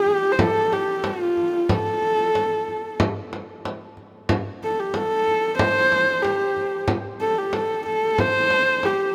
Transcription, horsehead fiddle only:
0.00 0.34 G4 loud
0.32 0.42 C5 medium
0.41 0.75 A4 loud
0.73 1.07 G4 medium
1.05 1.72 F4 medium
1.70 3.00 A4 medium
4.64 4.81 A4 medium
4.80 4.97 G4 medium
4.95 5.58 A4 loud
5.58 6.24 C5 loud
6.22 6.88 G4 medium
7.21 7.40 A4 medium
7.38 7.55 G4 medium
7.54 7.86 A4 medium
7.87 8.22 A4 medium
8.20 8.86 C5 loud
8.85 9.15 G4 medium

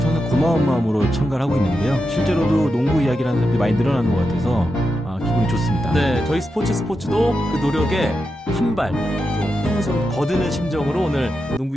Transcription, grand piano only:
0.00 0.28 A#1 medium
0.00 0.28 A#2 medium
0.00 0.27 D3 medium
0.00 0.27 F3 medium
0.00 0.28 A#3 medium
0.00 0.29 F4 medium
0.31 0.51 F1 medium
0.31 0.51 F2 medium
0.31 0.51 D3 medium
0.31 0.51 F3 medium
0.31 0.51 A#3 medium
0.31 0.51 F4 medium
0.54 0.74 F2 medium
0.54 0.74 C3 medium
0.54 0.74 F3 medium
0.54 0.74 G#3 medium
0.54 0.74 F4 medium
1.00 1.20 C2 medium
1.00 1.20 C3 medium
1.00 1.20 F3 medium
1.00 1.20 G#3 medium
1.00 1.20 F4 medium
1.46 2.14 G1 medium
1.46 2.14 G2 medium
1.46 2.13 C3 medium
1.46 2.14 D#3 medium
1.46 2.14 G3 medium
1.50 2.15 D#4 medium
2.17 2.36 G1 medium
2.17 2.37 G2 medium
2.17 2.36 C3 medium
2.17 2.36 D#3 medium
2.17 2.37 G3 medium
2.17 2.37 D#4 medium
2.41 2.60 G#1 medium
2.41 2.60 G#2 medium
2.41 2.60 C3 medium
2.41 2.60 D#3 medium
2.41 2.60 G#3 medium
2.41 2.60 D#4 medium
2.86 3.06 D#1 medium
2.86 3.06 D#2 medium
2.86 3.06 C3 medium
2.86 3.06 D#3 medium
2.86 3.06 G#3 medium
2.86 3.06 D#4 medium
3.31 4.00 A#1 medium
3.31 4.00 A#2 medium
3.31 3.99 D3 medium
3.31 4.00 F3 medium
3.31 4.00 A#3 medium
3.36 4.01 F4 medium
4.03 4.71 F1 medium
4.03 4.71 F2 medium
4.03 4.70 D3 medium
4.03 4.70 F3 medium
4.03 4.71 A#3 medium
4.03 4.72 F4 medium
4.74 4.94 A#1 medium
4.74 4.94 A#2 medium
4.74 4.94 D3 medium
4.74 4.94 F3 medium
4.74 4.94 A#3 medium
4.74 4.94 F4 medium
5.19 5.88 A#1 medium
5.19 5.88 A#2 medium
5.19 5.86 D3 medium
5.19 5.87 A#3 medium
5.19 5.88 C4 medium
5.19 5.88 F4 medium
5.90 6.10 F1 medium
5.90 6.10 F2 medium
5.90 6.10 D3 medium
5.90 6.10 A#3 medium
5.90 6.11 C4 medium
5.90 6.11 F4 medium
6.14 6.34 D#2 medium
6.14 6.34 D#3 medium
6.14 6.34 G3 medium
6.14 6.34 A#3 medium
6.14 6.34 G4 medium
6.60 6.80 A#1 medium
6.60 6.80 A#2 medium
6.60 6.80 D#3 medium
6.60 6.80 G3 medium
6.60 6.80 A#3 medium
6.60 6.81 G4 medium
6.90 6.96 F1 soft
6.95 7.02 F#1 medium
7.02 7.08 G1 medium
7.02 7.73 D#3 medium
7.02 7.73 G#3 medium
7.07 7.74 G#1 medium
7.07 7.74 G#2 medium
7.07 7.74 B3 medium
7.07 7.75 G#4 medium
7.77 7.97 D#1 medium
7.77 7.97 D#2 medium
7.77 7.97 D#3 medium
7.77 7.97 G#3 medium
7.77 7.97 B3 medium
7.77 7.97 G#4 medium
8.00 8.20 D#2 medium
8.00 8.20 D#3 medium
8.00 8.20 G3 medium
8.00 8.20 A#3 medium
8.00 8.20 G4 medium
8.46 8.66 A#1 medium
8.46 8.66 A#2 medium
8.46 8.66 D#3 medium
8.46 8.66 G3 medium
8.46 8.67 A#3 medium
8.46 8.67 G4 medium
8.77 8.82 F1 soft
8.82 8.88 F#1 medium
8.88 8.94 G1 medium
8.88 9.59 D#3 medium
8.92 9.60 G#1 medium
8.92 9.60 G#2 medium
8.92 9.59 G#3 medium
8.92 9.60 B3 medium
8.92 9.61 G#4 medium
9.63 9.83 D#1 medium
9.63 9.83 D#2 medium
9.63 9.83 D#3 medium
9.63 9.83 G#3 medium
9.63 9.83 B3 medium
9.63 9.83 G#4 medium
9.86 10.06 A#1 medium
9.86 10.06 A#2 medium
9.86 10.06 D3 medium
9.86 10.06 A#3 medium
9.86 10.06 C4 medium
9.86 10.06 F4 medium
10.33 10.53 F1 medium
10.33 10.53 F2 medium
10.33 10.53 D3 medium
10.33 10.53 A#3 medium
10.33 10.53 C4 medium
10.33 10.53 F4 medium
10.62 10.68 C2 soft
10.68 10.74 C#2 medium
10.73 10.79 D2 medium
10.77 11.46 D#2 medium
10.77 11.46 D#3 medium
10.77 11.46 G3 medium
10.77 11.47 A#3 medium
10.82 11.47 G4 medium
11.49 11.57 A#1 medium
11.49 11.57 A#2 medium
11.49 11.57 D#3 medium
11.49 11.57 G3 medium
11.49 11.57 A#3 medium
11.49 11.57 G4 medium

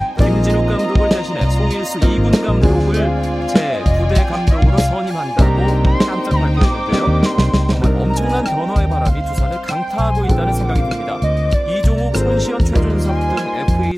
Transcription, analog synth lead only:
0.00 0.15 G5 loud
0.20 1.34 D#5 loud
1.34 1.99 D5 loud
2.96 3.76 F5 medium
3.76 4.20 D#5 medium
4.18 4.48 G5 medium
4.50 5.12 F5 medium
5.11 5.40 G#5 medium
5.42 5.83 A#5 loud
5.87 6.29 C6 loud
6.34 6.44 A#5 loud
6.57 6.66 D#6 medium
6.64 7.27 D6 loud
7.26 7.70 C6 loud
8.10 8.18 A#5 medium
8.17 8.48 G#5 loud
8.47 9.10 G5 medium
9.09 9.72 F5 loud
9.70 10.02 G5 loud
10.00 10.25 G#5 medium
10.23 10.32 F#5 medium
10.30 10.63 G5 loud
10.61 11.22 F5 medium
11.24 11.56 D#5 medium
11.54 12.15 D5 medium
12.16 12.58 C5 medium
13.08 13.91 G#5 loud

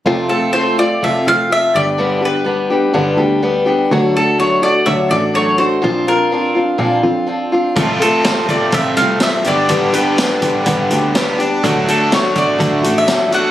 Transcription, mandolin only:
0.29 0.52 A4 medium
0.53 0.78 C5 medium
0.79 1.03 D5 medium
1.04 1.25 E5 medium
1.28 1.52 F5 medium
1.52 1.76 E5 medium
1.76 2.25 D5 medium
2.25 3.16 B4 medium
4.17 4.39 A4 medium
4.40 4.63 C#5 medium
4.63 4.88 D5 medium
4.86 5.12 E5 medium
5.11 5.35 D5 medium
5.35 5.58 C#5 medium
5.58 6.08 C5 medium
6.08 7.01 A#4 medium
8.02 8.24 A4 medium
8.25 8.50 C5 medium
8.50 8.75 D5 medium
8.74 8.97 E5 medium
8.97 9.22 F5 medium
9.23 9.47 E5 medium
9.48 9.92 D5 medium
9.94 10.87 B4 medium
11.90 12.13 A4 medium
12.14 12.35 C#5 medium
12.38 12.99 D5 medium
12.98 13.34 E5 medium
13.34 13.51 F#5 medium

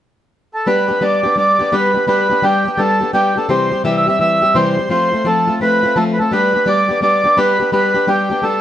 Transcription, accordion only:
0.54 0.67 A4 medium
0.67 1.03 B4 medium
1.02 1.36 D5 medium
1.38 1.74 D5 loud
1.73 2.06 B4 medium
2.08 2.44 B4 medium
2.44 2.80 G4 medium
2.78 3.11 A4 medium
3.14 3.38 G4 medium
3.37 3.50 A4 medium
3.49 3.82 C5 loud
3.85 3.95 E5 medium
3.97 4.07 E5 medium
4.08 4.19 E5 medium
4.20 4.56 E5 loud
4.55 4.89 C5 medium
4.91 5.27 C5 medium
5.27 5.59 A4 medium
5.62 5.98 B4 medium
5.96 6.04 A4 medium
6.14 6.19 B4 medium
6.19 6.32 A4 medium
6.32 6.68 B4 medium
6.68 7.00 D5 medium
7.02 7.38 D5 medium
7.38 7.70 B4 medium
7.73 8.09 B4 medium
8.08 8.44 G4 medium
8.43 8.61 A4 medium

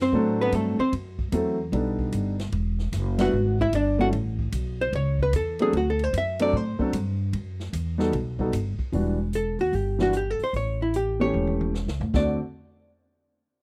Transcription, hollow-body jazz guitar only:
0.02 0.38 C4 medium
0.02 0.38 C5 medium
0.41 0.54 B3 medium
0.41 0.54 B4 medium
0.55 0.79 A3 medium
0.55 0.79 A4 medium
0.80 0.93 C4 medium
0.80 0.93 C5 medium
3.21 3.58 F#4 medium
3.21 3.57 F#5 medium
3.61 3.74 E4 medium
3.61 3.74 E5 medium
3.75 4.00 D4 medium
3.75 4.00 D5 medium
4.01 4.09 F#4 medium
4.01 4.08 F#5 medium
4.81 4.94 C5 medium
4.96 5.20 C#5 medium
5.23 5.35 B4 medium
5.36 5.60 A4 medium
5.62 5.74 G#4 medium
5.77 5.88 F#4 medium
5.90 6.04 A4 medium
6.04 6.15 C5 medium
6.18 6.41 E5 loud
6.42 6.57 D5 loud
6.57 7.75 C5 medium
9.35 9.60 A4 medium
9.61 9.76 F#4 medium
9.76 10.00 G4 medium
10.02 10.15 F#4 medium
10.17 10.30 G4 medium
10.30 10.42 A4 medium
10.44 10.55 C5 medium
10.56 10.80 C#5 medium
10.82 10.95 E4 medium
10.96 11.20 G4 medium
11.21 12.04 C#5 medium
12.16 12.39 D5 medium

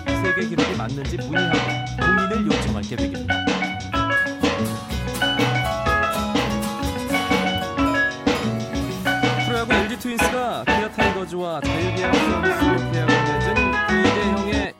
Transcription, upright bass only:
0.08 0.23 A1 medium
0.56 0.72 E2 loud
0.73 0.88 A#1 medium
1.05 1.20 B1 medium
1.28 1.51 B1 medium
1.52 1.75 B2 medium
1.76 1.84 D2 medium
1.84 2.00 B1 medium
2.01 2.16 E2 loud
2.50 2.65 B1 medium
2.66 2.81 E2 medium
2.97 3.12 F#2 medium
3.23 3.45 F#2 medium
3.47 3.69 F#3 medium
3.71 3.78 F#2 medium
3.79 3.93 F#2 medium
3.95 4.09 A1 medium
4.41 4.56 E2 medium
4.57 4.72 A1 medium
4.90 5.05 B1 medium
5.14 5.36 B1 medium
5.38 5.60 B2 medium
5.62 5.69 D2 medium
5.69 5.85 B1 medium
5.86 6.01 E2 medium
6.34 6.49 B1 medium
6.50 6.65 E2 medium
6.83 6.98 F#2 medium
7.04 7.28 F#2 medium
7.29 7.52 F#3 medium
7.54 7.61 F#2 medium
7.62 7.77 E2 medium
7.78 7.93 A1 medium
8.26 8.41 E2 medium
8.42 8.57 A#1 medium
8.75 8.90 B1 medium
8.98 9.20 B1 medium
9.21 9.45 B2 medium
9.46 9.53 D2 medium
9.54 9.70 D2 medium
9.71 9.77 E2 medium
10.20 10.26 E2 medium
10.68 10.74 F#1 medium
11.01 11.06 F#1 medium
11.64 11.71 A1 medium
11.80 11.95 A2 loud
12.05 12.11 E2 loud
12.11 12.27 C#2 medium
12.28 12.50 E2 medium
12.52 12.60 F#2 medium
12.60 12.90 B1 medium
12.91 12.99 B2 loud
13.07 13.22 B1 loud
13.32 13.40 B1 medium
13.48 13.55 G#1 medium
13.56 13.63 E2 loud
13.64 13.79 C#2 medium
14.04 14.19 G#2 medium
14.19 14.50 C#2 medium
14.52 14.60 F#2 medium

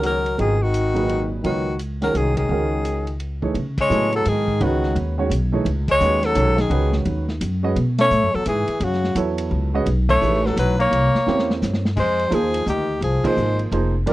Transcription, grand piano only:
0.00 0.21 D#3 medium
0.00 0.21 G#3 medium
0.00 0.21 C#4 medium
0.00 0.21 F#4 medium
0.00 0.21 A#4 medium
0.37 0.58 C#3 medium
0.37 0.58 F#3 soft
0.37 0.58 B3 soft
0.37 0.59 F4 soft
0.37 0.59 G#4 medium
0.94 1.41 A#2 medium
0.94 1.40 F#3 medium
0.94 1.41 D#4 medium
0.94 1.41 G#4 medium
0.94 1.41 B4 medium
1.44 1.64 F#3 medium
1.44 1.64 B3 medium
1.44 1.64 F4 medium
1.44 1.65 A#4 soft
1.44 1.65 C#5 medium
2.02 2.47 D#3 medium
2.02 2.47 G#3 medium
2.02 2.48 C#4 medium
2.02 2.48 F#4 medium
2.02 2.48 A#4 medium
2.50 3.03 D#3 medium
2.50 3.03 G#3 medium
2.50 3.03 C#4 medium
2.50 3.03 F#4 medium
2.50 3.04 A#4 medium
3.42 3.54 E3 medium
3.42 3.54 A3 medium
3.42 3.54 D#4 medium
3.42 3.54 G#4 medium
3.42 3.54 C#5 medium
3.89 4.42 C#3 medium
3.89 4.43 F#3 medium
3.89 4.43 B3 medium
3.89 4.43 E4 medium
3.89 4.43 A4 medium
4.60 5.13 D#3 medium
4.60 5.13 G#3 medium
4.60 5.14 C#4 medium
4.60 5.14 F#4 medium
4.60 5.14 B4 medium
5.18 5.29 D#3 medium
5.18 5.29 G#3 medium
5.18 5.30 C#4 medium
5.18 5.30 F#4 medium
5.18 5.30 C#5 medium
5.52 5.64 E3 medium
5.52 5.64 A3 medium
5.52 5.65 D#4 medium
5.52 5.65 G#4 medium
5.52 5.65 C#5 medium
6.00 6.33 D#3 medium
6.00 6.34 G#3 medium
6.00 6.34 C#4 medium
6.00 6.35 F#4 medium
6.00 6.35 B4 medium
6.35 6.55 D#3 medium
6.35 6.56 G#3 medium
6.35 6.56 C#4 medium
6.35 6.56 F#4 medium
6.35 6.56 C#5 medium
6.70 7.23 D#3 medium
6.70 7.23 G#3 medium
6.70 7.24 C#4 medium
6.70 7.24 F#4 medium
6.70 7.24 B4 medium
7.63 7.75 G#3 medium
7.63 7.75 C#4 medium
7.63 7.75 F#4 medium
7.63 7.75 B4 medium
7.63 7.75 D#5 medium
9.16 9.69 F#3 medium
9.16 9.69 B3 medium
9.16 9.69 E4 medium
9.16 9.70 A4 medium
9.16 9.70 C#5 medium
9.74 9.85 G#3 medium
9.74 9.86 C#4 medium
9.74 9.86 F#4 medium
9.74 9.86 B4 medium
9.74 9.86 D#5 medium
10.21 10.74 E3 medium
10.21 10.75 A3 medium
10.21 10.75 D#4 medium
10.21 10.75 G#4 medium
10.21 10.75 B4 medium
11.27 11.80 A#3 medium
11.27 11.80 C4 medium
11.27 11.80 C#4 medium
11.27 11.80 E4 medium
11.27 11.80 G4 medium
12.30 12.84 F3 medium
12.30 12.84 A#3 medium
12.30 12.84 D#4 medium
12.30 12.84 G#4 medium
12.30 12.85 C5 medium
13.24 13.69 F3 medium
13.24 13.70 A#3 medium
13.24 13.70 D#4 medium
13.24 13.70 G#4 medium
13.24 13.70 C5 medium
13.72 13.92 F3 medium
13.72 13.92 A#3 medium
13.72 13.92 D#4 medium
13.72 13.93 G#4 medium
13.72 13.93 C5 medium
14.06 14.13 G3 medium
14.06 14.13 C4 medium
14.06 14.13 F4 medium
14.06 14.13 A#4 medium
14.06 14.13 D5 medium

